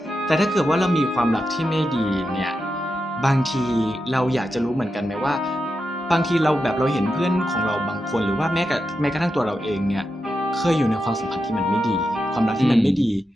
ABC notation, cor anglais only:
X:1
M:4/4
L:1/8
Q:"Swing 16ths" 1/4=94
K:Eb
V:1 name="Cor anglais"
A2 A2 F E F G | F2 E3 z3 | E2 F2 G2 E F- | F F6 z |
G2 G2 B2 G2 |]